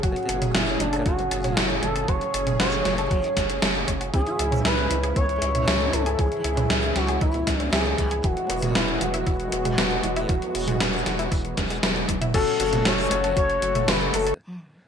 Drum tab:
CC |----------------|----------------|----------------|----------------|
HH |xxxxxxxxxxxxxxxx|xxxxxxxxxxxxxxxx|xxxxxxxxxxxxxxxx|xxxxxxxxxxxxxxxx|
SD |----o-------o---|----o-o---o-o---|----o-------o---|----o-o---o-o---|
T1 |----------------|----------------|----------------|----------------|
T2 |---o-------o----|---o------------|---o-------o----|---o------------|
BD |o-------o-------|o-------o-o---o-|o-------o-------|o-------o-o---o-|

CC |----------------|----------------|x---------------|
HH |xxxxxxxxxxxxxxxx|xxxxxxxxxxxxxxxx|xxxxxxxxxxxxxxxx|
SD |----o-------o---|----o-o---o-o---|----o-------o---|
T1 |----------------|------------oo--|----------------|
T2 |---o-------o----|---o-----------o|---o-------o----|
BD |o-------o-------|o-------o-o---o-|o-------o-------|